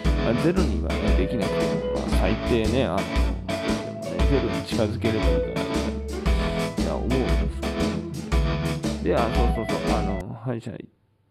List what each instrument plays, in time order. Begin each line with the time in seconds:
0.05 upright bass D2, overdriven electric guitar E3 G#3 B3 E4, clean electric guitar D4, kick, closed hi-hat
0.24 clean electric guitar E4
0.38 closed hi-hat
0.56 upright bass C#2, snare, closed hi-hat
0.90 overdriven electric guitar E3 G#3 B3 E4, closed hi-hat
0.95 clean electric guitar B4 D5
1.07 upright bass B1, clean electric guitar B4, kick, closed hi-hat
1.12 clean electric guitar D5
1.29 clean electric guitar B4 D5
1.41 overdriven electric guitar E3 G#3 B3 E4, closed hi-hat
1.46 clean electric guitar G#4 B4
1.60 upright bass B1, clean electric guitar G#4 B4, snare, closed hi-hat
1.81 clean electric guitar G#4 B4
1.95 clean electric guitar E4 G4, snare
2.07 snare
2.12 upright bass A1, overdriven electric guitar A2 A3 C#4 E4, clean electric guitar E4, kick, closed hi-hat
2.16 clean electric guitar G4
2.31 clean electric guitar E4 G4
2.45 upright bass D2, clean electric guitar E4, closed hi-hat
2.64 upright bass E2, snare, closed hi-hat
2.98 overdriven electric guitar A2 A3 C#4 E4, closed hi-hat
3.15 upright bass F#2, kick, closed hi-hat
3.49 overdriven electric guitar A2 A3 C#4 E4, closed hi-hat
3.53 clean electric guitar E5
3.68 upright bass A2, snare, closed hi-hat
4.02 clean electric guitar C#5, snare, closed hi-hat
4.19 upright bass F#2, overdriven electric guitar A2 A3 C#4 E4, clean electric guitar A4, kick, closed hi-hat
4.39 clean electric guitar E4
4.53 closed hi-hat
4.71 upright bass F#2, snare, closed hi-hat
5.05 overdriven electric guitar A2 A3 C#4 E4, closed hi-hat
5.23 upright bass E2, clean electric guitar B4, kick, closed hi-hat
5.43 clean electric guitar A4
5.56 overdriven electric guitar A2 A3 C#4 E4, closed hi-hat
5.74 upright bass C#2, snare, closed hi-hat
6.08 snare, closed hi-hat
6.13 clean electric guitar G4
6.26 upright bass E1, overdriven electric guitar E3 G#3 B3 E4, kick, closed hi-hat
6.47 clean electric guitar E4
6.59 upright bass A1, closed hi-hat
6.77 upright bass B1, snare, closed hi-hat
6.81 clean electric guitar G4
7.10 overdriven electric guitar E3 G#3 B3 E4, closed hi-hat
7.15 clean electric guitar E4
7.29 upright bass C#2, kick, closed hi-hat
7.62 overdriven electric guitar E3 G#3 B3 E4, closed hi-hat
7.79 upright bass E2, snare, closed hi-hat
8.14 snare, closed hi-hat
8.32 upright bass D2, overdriven electric guitar E3 G#3 B3 E4, kick, closed hi-hat
8.65 closed hi-hat
8.83 upright bass C#2, snare, closed hi-hat
9.17 overdriven electric guitar E3 G#3 B3 E4, closed hi-hat
9.35 upright bass B1, clean electric guitar F#5, kick, closed hi-hat
9.55 clean electric guitar E5
9.69 overdriven electric guitar E3 G#3 B3 E4, clean electric guitar C#5, closed hi-hat
9.87 upright bass A#1, clean electric guitar F#5, snare, closed hi-hat
10.09 clean electric guitar E5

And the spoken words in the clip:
まあ、ゼロにはね、できなくても、まあ、最低ね、あの、少しでもね、ゼロに近づければいいかなぐらい、いや、思うんですけどね。うん、で、あ、そうそうそう、あの、歯医者行っ